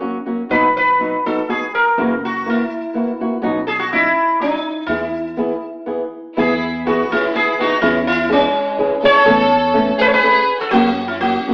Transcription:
Already playing: sitar F#4
0.00 nylon-string guitar F#3 A#3 C#4 F#4
0.26 nylon-string guitar F#3 A#3 C#4 F#4
0.49 upright bass B1, nylon-string guitar B2 F#3 B3 D#4 F#4, sitar B4
0.77 sitar B4
0.99 nylon-string guitar F#3 B3 D#4 F#4
1.25 nylon-string guitar F#3 B3 D#4 F#4, sitar A4
1.48 nylon-string guitar F#3 B3 D#4 F#4, sitar G#4
1.75 sitar A#4
1.97 upright bass F#1, nylon-string guitar F#2 C#3 E3 A#3 E4 F#4
2.25 sitar F#4
2.46 nylon-string guitar E3 A#3 E4 F#4
2.50 sitar E4
2.94 nylon-string guitar E3 A#3 E4 F#4
3.20 nylon-string guitar E3 A#3 E4 F#4
3.42 upright bass B1, nylon-string guitar B2 F#3 C#4 D#4 F#4
3.67 sitar G#4 A4
3.79 sitar F#4
3.93 nylon-string guitar F#3 C#4 D#4 F#4, sitar E4
4.40 nylon-string guitar F#3 C#4 D#4 F#4, sitar D#4
4.87 upright bass E2, nylon-string guitar E3 B3 E4 G#4, sitar E4
5.37 nylon-string guitar E3 B3 E4 G#4
5.86 nylon-string guitar E3 B3 E4 G#4
6.37 upright bass E2, nylon-string guitar E3 B3 E4 G#4, violin section E4, sitar G#4
6.86 nylon-string guitar E3 B3 E4 G#4, violin section B3, sitar F#4
7.11 nylon-string guitar E3 B3 E4 G#4, violin section C#4, sitar E4
7.34 nylon-string guitar E3 B3 E4 G#4, violin section E4, sitar G#4
7.59 nylon-string guitar E3 B3 E4 G#4, violin section D#4, sitar F#4
7.81 upright bass E2, nylon-string guitar E3 C#4 E4 G#4, violin section C#4, sitar E4
8.07 violin section C#4, sitar E4
8.29 nylon-string guitar E3 C#4 E4 G#4, violin section G#3, sitar C#4
8.78 nylon-string guitar E3 C#4 E4 G#4
9.02 nylon-string guitar E3 C#4 E4 G#4, violin section A4, sitar C#5
9.25 upright bass E2, nylon-string guitar E3 A3 C#4 A4
9.73 nylon-string guitar E3 A3 C#4 A4
9.97 nylon-string guitar E3 A3 C#4 A4, violin section G#4, sitar B4
10.04 violin section A4, sitar C#5
10.12 violin section G#4, sitar B4
10.21 nylon-string guitar E3 A3 C#4 A4
10.60 violin section F#4, sitar A4
10.71 upright bass F#2, nylon-string guitar F#2 C#3 F#3 A#3 C#4 F#4, violin section C#4, sitar F#4
11.08 violin section C#4, sitar E4
11.20 nylon-string guitar F#3 A#3 C#4 F#4, violin section C#4, sitar F#4
11.47 nylon-string guitar F#3 A#3 C#4 F#4

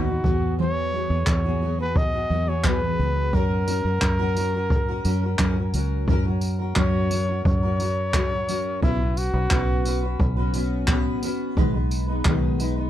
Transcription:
Already playing: fingered electric bass D#2, trumpet F#4
0.07 steel-string acoustic guitar F#3 B3 D#4 B4
0.24 fingered electric bass E2, steel-string acoustic guitar F#3 B3 F#4 G#4, kick
0.59 steel-string acoustic guitar E3 F#3 B3 F#4 G#4, trumpet C#5
0.93 steel-string acoustic guitar F#3 B3 F#4 G#4
1.10 fingered electric bass E2, steel-string acoustic guitar B3 F#4 G#4
1.27 fingered electric bass E2, trumpet C#5, kick, clap
1.45 steel-string acoustic guitar E3 F#3 B3 F#4 G#4
1.61 steel-string acoustic guitar F#3 B3 F#4 G#4
1.79 steel-string acoustic guitar B3 F#4 G#4, trumpet B4
1.96 trumpet D#5, kick
2.12 steel-string acoustic guitar B3 F#4 G#4
2.29 fingered electric bass E2, steel-string acoustic guitar F#3 B3 F#4 G#4
2.46 steel-string acoustic guitar B3 F#4 G#4, trumpet C#5
2.64 steel-string acoustic guitar E3 F#3 B3 F#4 G#4, trumpet B4, kick, clap
2.81 steel-string acoustic guitar B3 F#4 G#4
2.98 fingered electric bass C#2, steel-string acoustic guitar F#3 B3 F#4 G#4
3.33 fingered electric bass F#2, steel-string acoustic guitar F#3 C#4 F#4 A#4, trumpet A#4, kick
3.67 steel-string acoustic guitar F#3 C#4 F#4 A#4, tambourine
3.84 fingered electric bass F#2, steel-string acoustic guitar C#4 F#4 A#4
4.02 fingered electric bass F#2, kick, clap
4.19 steel-string acoustic guitar F#3 C#4 F#4 A#4
4.37 steel-string acoustic guitar F#3 C#4 F#4 A#4, tambourine
4.54 steel-string acoustic guitar C#4 F#4 A#4
4.70 kick
4.88 steel-string acoustic guitar C#4 F#4 A#4
5.05 fingered electric bass F#2, steel-string acoustic guitar F#3 C#4 F#4 A#4, tambourine
5.23 steel-string acoustic guitar C#4 F#4 A#4
5.39 fingered electric bass F#2, steel-string acoustic guitar F#3 C#4 F#4 A#4, kick, clap
5.57 steel-string acoustic guitar C#4 F#4 A#4
5.74 fingered electric bass C#2, steel-string acoustic guitar F#3 C#4 F#4 A#4, tambourine
6.08 fingered electric bass F#2, steel-string acoustic guitar F#3 C#4 F#4 A#4, kick
6.25 steel-string acoustic guitar C#4 F#4 A#4
6.41 tambourine
6.59 steel-string acoustic guitar C#4 F#4 A#4
6.76 fingered electric bass F#2, steel-string acoustic guitar F#3 C#4 F#4 A#4, trumpet C#5, kick, clap
7.11 steel-string acoustic guitar F#3 C#4 F#4 A#4, tambourine
7.28 steel-string acoustic guitar C#4 F#4 A#4
7.45 fingered electric bass F#2, trumpet C#5, kick
7.63 steel-string acoustic guitar C#4 F#4 A#4
7.79 steel-string acoustic guitar F#3 C#4 F#4 A#4, tambourine
8.14 steel-string acoustic guitar F#3 C#4 F#4 A#4, kick, clap
8.31 steel-string acoustic guitar C#4 F#4 A#4
8.48 steel-string acoustic guitar F#3 C#4 F#4 A#4, tambourine
8.82 fingered electric bass B1, steel-string acoustic guitar B3 C#4 F#4 B4, trumpet E4, kick
8.99 steel-string acoustic guitar C#4 F#4 B4
9.17 trumpet F#4, tambourine
9.33 fingered electric bass B1, steel-string acoustic guitar C#4 F#4 B4
9.51 fingered electric bass B1, steel-string acoustic guitar B3 C#4 F#4 B4, kick, clap
9.86 steel-string acoustic guitar B3 C#4 F#4 B4, tambourine
10.02 steel-string acoustic guitar C#4 F#4 B4
10.20 fingered electric bass B1, kick
10.37 steel-string acoustic guitar C#4 F#4 B4
10.54 steel-string acoustic guitar B3 C#4 F#4 B4, tambourine
10.88 steel-string acoustic guitar B3 C#4 F#4 B4, kick, clap
11.22 steel-string acoustic guitar B3 C#4 F#4 B4, tambourine
11.57 fingered electric bass B1, steel-string acoustic guitar B2 D#3 G#3 B3 D#4 B4, kick
11.74 steel-string acoustic guitar G#3 B3 D#4 B4
11.91 tambourine
12.07 steel-string acoustic guitar G#3 B3 D#4 B4
12.25 fingered electric bass B1, steel-string acoustic guitar B2 D#3 G#3 B3 D#4 B4, kick, clap
12.59 steel-string acoustic guitar G#3 B3 D#4 B4, tambourine
12.76 steel-string acoustic guitar G#3 B3 D#4 B4

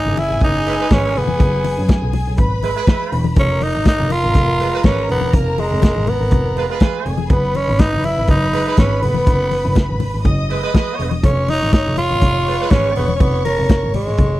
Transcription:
Already playing: tenor saxophone D#4, violin section G#4 G#5
0.06 double bass F#1
0.17 tenor saxophone E4, open hi-hat, muted conga
0.30 double bass G#1
0.40 double bass F#1, tenor saxophone D#4, kick, closed hi-hat
0.66 horn section G#3 E4 B4, open hi-hat
0.79 horn section G#3 E4 B4
0.90 double bass G#1, horn section G#3 E4 B4, tenor saxophone C#4, kick, snare, closed hi-hat, high conga
1.15 double bass F1, tenor saxophone B3, open hi-hat
1.28 high conga
1.40 double bass F#1, kick, closed hi-hat, muted conga
1.64 open hi-hat, muted conga
1.78 double bass F#2
1.89 kick, snare, closed hi-hat, high conga
2.02 double bass B1
2.13 open hi-hat, muted conga, low conga
2.27 double bass B1
2.37 double bass G#1, violin section B4 B5, kick, closed hi-hat, low conga
2.63 horn section G#3 E4 B4, open hi-hat, muted conga
2.76 horn section G#3 E4 B4
2.87 horn section G#3 E4 B4, kick, snare, closed hi-hat, high conga
3.12 double bass E1, open hi-hat
3.24 high conga
3.36 double bass F1, tenor saxophone C#4, violin section A#4 A#5, kick, closed hi-hat, muted conga
3.61 tenor saxophone D#4, open hi-hat, muted conga
3.75 double bass G#1
3.85 tenor saxophone D#4, kick, snare, closed hi-hat, high conga
3.99 double bass F1
4.10 tenor saxophone F4, open hi-hat, muted conga
4.23 double bass G#1
4.34 double bass F1, kick, closed hi-hat
4.60 horn section G#3 F4 B4, open hi-hat
4.73 horn section G#3 F4 B4
4.83 double bass G#1, horn section G#3 F4 B4, tenor saxophone C#4, kick, snare, closed hi-hat, high conga
5.09 double bass E1, tenor saxophone B3, open hi-hat
5.21 high conga
5.33 double bass F1, tenor saxophone A#3, kick, closed hi-hat, muted conga
5.58 tenor saxophone G#3, open hi-hat, muted conga
5.71 double bass F1
5.82 kick, snare, closed hi-hat, high conga
5.96 double bass G#1
6.07 tenor saxophone B3, open hi-hat, muted conga, low conga
6.20 double bass G#1
6.31 double bass F1, kick, closed hi-hat, low conga
6.56 horn section G#3 F4 B4, open hi-hat, muted conga
6.69 horn section G#3 F4 B4
6.80 horn section G#3 F4 B4, violin section G#4 G#5, kick, snare, closed hi-hat, high conga
7.06 double bass F1, open hi-hat
7.18 high conga
7.29 double bass F#1, tenor saxophone B3, violin section B4 B5, kick, closed hi-hat, muted conga
7.54 tenor saxophone C#4, open hi-hat, muted conga
7.68 double bass G#1
7.79 tenor saxophone D#4, kick, snare, closed hi-hat, high conga
7.93 double bass F#1
8.03 tenor saxophone E4, open hi-hat, muted conga
8.17 double bass G#1
8.27 double bass F#1, tenor saxophone D#4, kick, closed hi-hat
8.53 horn section G#3 E4 B4, open hi-hat, muted conga
8.67 horn section G#3 E4 B4
8.77 double bass G#1, horn section G#3 E4 B4, tenor saxophone C#4, kick, snare, closed hi-hat, high conga
9.02 double bass F1, tenor saxophone B3, open hi-hat
9.14 high conga
9.26 double bass F#1, kick, closed hi-hat, muted conga
9.51 open hi-hat, muted conga
9.65 double bass F#1
9.75 kick, snare, closed hi-hat, high conga
9.89 double bass G#1
10.00 open hi-hat, muted conga, low conga
10.14 double bass G#1
10.25 double bass F#1, violin section D#5 D#6, kick, closed hi-hat, low conga
10.50 horn section G#3 E4 B4, open hi-hat
10.63 horn section G#3 E4 B4
10.74 horn section G#3 E4 B4, kick, snare, closed hi-hat, high conga
10.99 double bass E1, open hi-hat
11.11 high conga
11.24 double bass F1, tenor saxophone C#4, violin section C#5 C#6, kick, closed hi-hat, muted conga
11.48 tenor saxophone D#4, open hi-hat, muted conga
11.62 double bass G#1
11.72 tenor saxophone D#4, kick, snare, closed hi-hat, high conga
11.87 double bass F1
11.97 tenor saxophone F4, open hi-hat, muted conga
12.10 double bass G#1
12.21 double bass F1, kick, closed hi-hat
12.47 horn section G#3 F4 B4, open hi-hat
12.60 horn section G#3 F4 B4
12.70 double bass G#1, horn section G#3 F4 B4, tenor saxophone C#4, kick, snare, closed hi-hat, high conga
12.95 double bass E1, tenor saxophone B3, open hi-hat
13.08 high conga
13.16 tenor saxophone C#4
13.20 double bass F1, tenor saxophone B3, kick, closed hi-hat, muted conga
13.45 tenor saxophone A#3, open hi-hat, muted conga
13.58 double bass F1
13.69 kick, snare, closed hi-hat, high conga
13.83 double bass G#1
13.94 tenor saxophone G#3, open hi-hat, muted conga, low conga
14.07 double bass G#1
14.17 double bass F1, kick, closed hi-hat, low conga

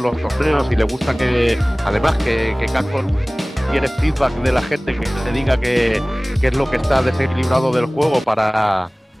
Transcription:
Already playing: analog synth pad C4 A#4 D#5
0.00 tambourine
0.12 wobble bass D#2
0.30 analog synth bass C2, closed hi-hat, tambourine
0.42 tambourine
0.59 tambourine
0.71 grand piano A#3 D4 D#4 G4, kick
0.89 closed hi-hat, tambourine
1.01 wobble bass D#2, snare, tambourine
1.19 wobble bass C2, harmonica D#5, closed hi-hat, tambourine
1.30 harmonica D#5
1.49 closed hi-hat, tambourine
1.60 harmonica F5, kick, tambourine
1.78 analog synth bass A#1, harmonica F5, closed hi-hat, tambourine
1.90 snare
2.08 grand piano A#3 D4 D#4 G4, kick, closed hi-hat, tambourine
2.19 analog synth bass C2, snare, tambourine
2.38 tambourine
2.68 closed hi-hat, tambourine
2.80 wobble bass G2, tambourine
2.97 tambourine
3.09 kick
3.27 grand piano A#3 D4 D#4 G4, closed hi-hat, tambourine
3.39 snare, tambourine
3.57 analog synth bass C2, closed hi-hat, tambourine
3.69 grand piano A#3 D4 D#4 G4, harmonica F5
3.86 closed hi-hat, tambourine
3.98 analog synth bass G1, analog synth pad G3 F4, kick, tambourine
4.15 analog synth bass F1, closed hi-hat, tambourine
4.28 snare
4.46 grand piano A#3 D4 F4 A4, kick, closed hi-hat, tambourine
4.58 snare, tambourine
4.76 tambourine
4.87 wobble bass A#1
5.05 analog synth bass G1, closed hi-hat, tambourine
5.17 tambourine
5.34 tambourine
5.47 grand piano A#3 D4 F4 A4, kick
5.64 closed hi-hat, tambourine
5.76 wobble bass A#1, snare, tambourine
5.94 wobble bass G1, harmonica D5, closed hi-hat, tambourine
6.07 harmonica D5
6.24 closed hi-hat, tambourine
6.36 analog synth pad D#4 A4, kick, tambourine
6.54 analog synth bass D#1, closed hi-hat, tambourine
6.66 harmonica D#5, snare
6.84 grand piano D#4 G4 A4 D5, harmonica D#5, kick, closed hi-hat, tambourine
6.96 analog synth bass F2, snare, tambourine
7.14 tambourine
7.43 closed hi-hat, tambourine
7.54 high tom, tambourine
7.73 closed hi-hat, high tom, tambourine
8.01 grand piano D#4 G4 A4 D5, closed hi-hat, mid tom, tambourine
8.14 snare, mid tom, tambourine

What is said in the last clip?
los torneos y le gusta que, además que, que Capcom quiere feedback de la gente, que le diga que, que es lo que está desequilibrado del juego para,